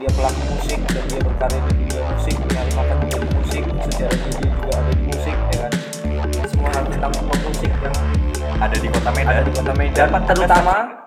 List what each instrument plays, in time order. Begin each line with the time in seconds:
0.09 wobble bass D2, ambient pad D3 A3 A4 D5, kick, crash
0.29 cross-stick, closed hi-hat
0.49 wobble bass F1
0.69 open hi-hat
0.90 snare, clap
1.10 closed hi-hat
1.21 kick, cross-stick
1.30 detuned saw bass D#1
1.41 cross-stick
1.50 detuned saw bass D2, closed hi-hat
1.70 wobble bass D2, kick
1.90 cross-stick, closed hi-hat
2.10 detuned saw bass A1
2.31 wobble bass C2, open hi-hat
2.51 cross-stick, snare, clap
2.62 detuned saw bass D2
2.71 closed hi-hat
3.02 wobble bass D2, cross-stick
3.11 closed hi-hat, zap
3.22 wobble bass D2, cross-stick
3.31 wobble bass D2, kick
3.51 cross-stick, closed hi-hat
3.71 wobble bass F1
3.92 open hi-hat
4.12 snare, clap
4.32 closed hi-hat
4.43 kick, cross-stick
4.52 detuned saw bass D#1
4.63 cross-stick
4.72 detuned saw bass D2, closed hi-hat
4.92 wobble bass D2, kick
5.12 cross-stick, closed hi-hat
5.33 detuned saw bass A1
5.53 wobble bass D#1, open hi-hat
5.73 cross-stick, snare, clap
5.93 closed hi-hat
6.04 wobble bass D2
6.24 cross-stick
6.33 closed hi-hat
6.44 cross-stick
6.53 wobble bass D2, ambient pad C5, kick
6.73 cross-stick, closed hi-hat
6.94 wobble bass F1
7.14 open hi-hat
7.34 snare, clap
7.54 closed hi-hat
7.65 kick, cross-stick
7.74 detuned saw bass D#1
7.85 cross-stick
7.94 detuned saw bass D2, closed hi-hat
8.14 wobble bass D2, kick
8.35 cross-stick, closed hi-hat
8.55 detuned saw bass A1
8.75 wobble bass C2, open hi-hat
8.95 cross-stick, snare, clap
9.06 detuned saw bass D2
9.15 closed hi-hat
9.46 wobble bass D2, cross-stick
9.55 closed hi-hat
9.66 wobble bass D2, cross-stick
9.75 wobble bass D2, kick
9.96 cross-stick, closed hi-hat
10.16 wobble bass F1
10.36 open hi-hat
10.56 snare, clap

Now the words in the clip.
dia pelaku musik dan dia berkarya di dunia musik nyari makan juga di musik sejarahnya dia juga ada di musik ya kan jadi semua hal tentang pemusik yang Ada di Kota Medan. ada di kota Medan Dapat terutama saksikan-